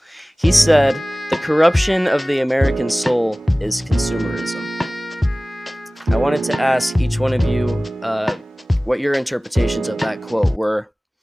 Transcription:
0.43 0.83 G#1 medium
0.43 1.73 F#3 medium
0.43 1.74 B3 medium
0.43 1.75 D#4 medium
0.43 1.78 G#4 loud
0.43 kick medium
0.43 closed hi-hat medium
0.43 shaker medium
0.48 1.76 G#4 medium
0.72 shaker soft
0.90 shaker soft
1.33 cross-stick loud
1.33 closed hi-hat medium
1.33 shaker medium
1.63 shaker medium
1.74 2.43 F#4 medium
1.74 kick medium
1.74 shaker medium
2.19 closed hi-hat medium
2.19 shaker medium
2.49 shaker soft
2.60 3.61 F#3 medium
2.60 3.62 B3 medium
2.60 3.63 D#4 medium
2.60 kick medium
2.64 3.63 G#4 medium
2.64 shaker soft
2.88 shaker soft
3.03 cross-stick loud
3.03 closed hi-hat medium
3.03 shaker medium
3.32 shaker soft
3.48 3.87 B1 medium
3.48 kick medium
3.48 shaker soft
3.80 shaker soft
3.91 4.31 A#1 medium
3.91 5.21 F3 medium
3.91 5.22 A#3 medium
3.91 5.23 C#4 medium
3.91 5.26 A#4 loud
3.91 kick loud
3.91 closed hi-hat medium
3.91 shaker medium
3.96 5.23 G#4 medium
4.19 shaker soft
4.37 shaker soft
4.80 cross-stick loud
4.80 closed hi-hat medium
4.80 shaker medium
5.11 shaker soft
5.22 5.91 G#4 medium
5.22 kick medium
5.22 shaker soft
5.66 closed hi-hat medium
5.66 shaker medium
5.96 shaker soft
6.07 7.09 F3 medium
6.07 7.09 A#3 medium
6.07 7.10 C#4 medium
6.07 kick medium
6.11 7.11 G#4 loud
6.11 shaker soft
6.36 shaker soft
6.51 6.93 F4 medium
6.51 cross-stick medium
6.51 closed hi-hat medium
6.51 shaker medium
6.80 shaker soft
6.95 7.35 A1 medium
6.95 kick medium
6.95 shaker soft
7.28 shaker soft
7.39 7.78 G#1 medium
7.39 8.69 F#3 medium
7.39 8.70 B3 medium
7.39 8.71 D#4 medium
7.39 kick medium
7.39 closed hi-hat medium
7.39 shaker medium
7.44 8.72 G#4 medium
7.67 shaker soft
7.85 shaker soft
8.28 cross-stick loud
8.28 closed hi-hat medium
8.28 shaker medium
8.58 shaker soft
8.70 kick medium
8.70 shaker soft
9.14 closed hi-hat medium
9.14 shaker medium
9.44 shaker soft
9.55 10.57 F#3 medium
9.55 10.57 B3 medium
9.55 10.57 D#4 medium
9.55 kick medium
9.59 10.57 G#4 medium
9.59 shaker soft
9.84 shaker soft
9.99 cross-stick loud
9.99 closed hi-hat medium
9.99 shaker medium
10.28 shaker soft
10.43 10.57 B1 medium
10.43 kick medium
10.43 shaker soft

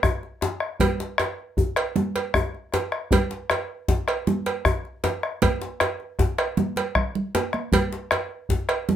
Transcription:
0.03 bombo rim medium
0.03 bombo low medium
0.03 high conga soft
0.03 djembe bass medium
0.23 djembe slap soft
0.41 bombo rim soft
0.41 djembe slap medium
0.41 djembe tone medium
0.60 bombo rim medium
0.80 bombo low medium
0.80 cowbell medium
0.80 high conga medium
0.80 low conga medium
0.80 djembe bass medium
1.00 djembe slap medium
1.18 bombo rim medium
1.18 cowbell soft
1.18 djembe slap soft
1.18 djembe tone medium
1.57 bombo low medium
1.57 djembe bass medium
1.76 bombo rim medium
1.76 cowbell soft
1.96 high conga medium
1.96 djembe tone medium
1.96 low conga medium
2.16 cowbell soft
2.16 djembe slap medium
2.34 bombo rim medium
2.34 bombo low medium
2.34 high conga soft
2.34 djembe bass medium
2.55 djembe slap soft
2.72 bombo rim soft
2.72 cowbell soft
2.72 djembe slap medium
2.72 djembe tone medium
2.92 bombo rim medium
3.11 bombo low loud
3.11 cowbell medium
3.11 high conga medium
3.11 djembe bass medium
3.11 low conga medium
3.31 djembe slap medium
3.50 bombo rim medium
3.50 cowbell soft
3.50 djembe slap soft
3.50 djembe tone medium
3.88 bombo low medium
3.88 djembe slap medium
3.88 djembe bass medium
4.08 bombo rim medium
4.08 cowbell soft
4.27 djembe tone medium
4.27 high conga medium
4.27 low conga medium
4.46 cowbell soft
4.46 djembe slap medium
4.65 bombo rim medium
4.65 bombo low medium
4.65 high conga soft
4.65 djembe bass medium
4.85 djembe slap soft
5.04 bombo rim soft
5.04 cowbell soft
5.04 djembe slap medium
5.04 djembe tone medium
5.23 bombo rim medium
5.42 bombo rim soft
5.42 bombo low medium
5.42 cowbell medium
5.42 djembe slap soft
5.42 high conga medium
5.42 low conga medium
5.42 djembe bass medium
5.62 djembe slap medium
5.80 bombo rim medium
5.80 cowbell soft
5.80 djembe slap soft
5.80 djembe tone medium
5.80 high conga soft
6.00 djembe slap soft
6.19 bombo rim soft
6.19 bombo low medium
6.19 djembe slap medium
6.19 high conga soft
6.19 djembe bass medium
6.38 bombo rim medium
6.38 cowbell soft
6.57 bombo rim soft
6.57 djembe slap soft
6.57 high conga medium
6.57 djembe tone medium
6.57 low conga medium
6.76 cowbell soft
6.76 djembe slap medium
6.76 low conga soft
6.95 bombo rim medium
6.95 bombo low medium
6.95 djembe slap soft
6.95 low conga soft
7.15 djembe slap soft
7.15 low conga soft
7.35 cowbell soft
7.35 djembe slap medium
7.35 djembe tone medium
7.35 high conga medium
7.53 bombo rim medium
7.53 high conga medium
7.72 bombo low medium
7.72 cowbell medium
7.72 high conga medium
7.72 low conga medium
7.72 djembe bass medium
7.92 djembe slap medium
8.11 bombo rim medium
8.11 cowbell soft
8.11 djembe slap soft
8.11 djembe tone medium
8.49 bombo low medium
8.49 djembe slap medium
8.49 djembe bass medium
8.69 bombo rim medium
8.69 cowbell soft
8.89 djembe tone medium
8.89 high conga medium
8.89 low conga medium

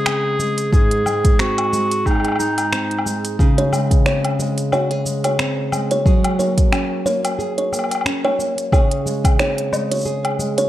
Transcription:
0.00 0.72 C#3 medium
0.00 0.39 G#3 medium
0.00 0.72 G#4 loud
0.00 0.72 G#4 medium
0.06 1.39 C4 medium
0.06 finger snap loud
0.06 cabasa soft
0.06 low woodblock medium
0.39 1.06 G#3 medium
0.39 cabasa medium
0.58 closed hi-hat medium
0.58 cabasa soft
0.73 3.39 G#2 medium
0.73 1.41 G#4 loud
0.73 2.06 G#4 medium
0.73 kick loud
0.73 cabasa soft
0.91 closed hi-hat soft
1.06 1.73 G#3 medium
1.06 cabasa medium
1.06 low woodblock medium
1.25 kick loud
1.25 closed hi-hat medium
1.25 cabasa soft
1.39 2.72 C4 medium
1.39 2.08 F#4 medium
1.39 finger snap medium
1.39 cabasa soft
1.58 closed hi-hat soft
1.58 low woodblock medium
1.73 2.39 G#3 medium
1.73 cabasa medium
1.91 closed hi-hat medium
1.91 cabasa soft
2.06 2.38 D#4 medium
2.06 3.39 G#4 medium
2.06 kick medium
2.06 cabasa soft
2.06 low woodblock soft
2.11 low woodblock soft
2.15 low woodblock soft
2.20 low woodblock soft
2.25 closed hi-hat soft
2.25 low woodblock soft
2.28 low woodblock medium
2.32 low woodblock medium
2.36 3.02 D#4 medium
2.36 low woodblock medium
2.40 3.06 G#3 medium
2.40 cabasa medium
2.58 closed hi-hat soft
2.58 cabasa soft
2.58 low woodblock medium
2.73 4.05 C4 medium
2.73 finger snap medium
2.73 cabasa soft
2.91 closed hi-hat soft
2.99 low woodblock medium
3.06 3.72 G#3 medium
3.06 cabasa medium
3.25 closed hi-hat medium
3.25 cabasa soft
3.39 6.06 C#3 medium
3.39 4.72 G#4 medium
3.39 kick loud
3.39 cabasa soft
3.58 3.72 C#5 medium
3.58 closed hi-hat soft
3.72 4.39 G#3 medium
3.72 cabasa medium
3.72 low woodblock medium
3.91 kick loud
3.91 closed hi-hat soft
3.91 cabasa soft
4.06 5.38 C4 medium
4.06 4.24 C#5 medium
4.06 finger snap medium
4.06 cabasa soft
4.25 closed hi-hat soft
4.25 low woodblock medium
4.39 5.05 G#3 medium
4.39 cabasa medium
4.58 closed hi-hat soft
4.58 cabasa soft
4.72 4.91 F#4 medium
4.72 4.90 C#5 loud
4.72 cabasa soft
4.72 low woodblock medium
4.91 6.05 G#4 medium
4.91 closed hi-hat soft
5.06 5.72 G#3 medium
5.06 cabasa medium
5.24 5.39 C#5 medium
5.24 closed hi-hat soft
5.24 cabasa soft
5.24 low woodblock medium
5.39 6.13 C4 medium
5.39 finger snap loud
5.39 cabasa soft
5.72 6.39 G#3 medium
5.72 cabasa medium
5.72 low woodblock medium
5.91 6.05 C#5 loud
5.91 closed hi-hat soft
5.91 cabasa soft
6.06 8.72 F#3 medium
6.06 7.38 G#4 medium
6.06 kick loud
6.06 cabasa soft
6.24 closed hi-hat soft
6.24 low woodblock medium
6.39 7.04 A#3 medium
6.39 6.57 C#5 medium
6.39 cabasa medium
6.58 kick medium
6.58 closed hi-hat medium
6.58 cabasa soft
6.72 8.05 C#4 medium
6.72 finger snap loud
6.72 cabasa soft
6.72 low woodblock medium
7.06 7.71 A#3 medium
7.06 7.24 C#5 medium
7.06 cabasa medium
7.25 closed hi-hat medium
7.25 cabasa soft
7.25 low woodblock medium
7.39 8.73 G#4 medium
7.39 cabasa soft
7.58 7.72 C#5 medium
7.58 closed hi-hat soft
7.72 8.38 A#3 medium
7.72 cabasa medium
7.72 low woodblock soft
7.79 low woodblock soft
7.84 low woodblock soft
7.91 closed hi-hat soft
7.91 cabasa soft
7.91 low woodblock medium
7.95 low woodblock medium
8.01 low woodblock medium
8.06 9.39 C#4 medium
8.06 finger snap medium
8.06 cabasa soft
8.25 8.39 C#5 loud
8.25 low woodblock medium
8.39 8.80 A#3 medium
8.39 cabasa medium
8.58 closed hi-hat medium
8.58 cabasa soft
8.72 10.68 C#3 medium
8.72 10.05 G#4 medium
8.72 8.91 C#5 medium
8.72 kick loud
8.72 cabasa soft
8.72 low woodblock medium
8.91 closed hi-hat soft
9.06 9.72 G#3 medium
9.06 cabasa medium
9.24 kick loud
9.24 closed hi-hat medium
9.24 cabasa soft
9.24 low woodblock medium
9.39 10.68 C4 medium
9.39 9.57 C#5 medium
9.39 finger snap loud
9.39 cabasa soft
9.58 closed hi-hat soft
9.72 10.39 G#3 medium
9.72 cabasa medium
9.72 low woodblock medium
9.91 10.05 C#5 medium
9.91 closed hi-hat medium
9.91 cabasa soft
9.94 cabasa soft
9.97 cabasa soft
9.98 cabasa soft
10.01 cabasa soft
10.03 cabasa soft
10.05 10.68 G#4 medium
10.05 cabasa soft
10.07 cabasa soft
10.25 closed hi-hat soft
10.25 low woodblock medium
10.39 10.68 G#3 medium
10.39 cabasa medium
10.58 10.68 C#5 loud
10.58 closed hi-hat medium
10.58 cabasa soft

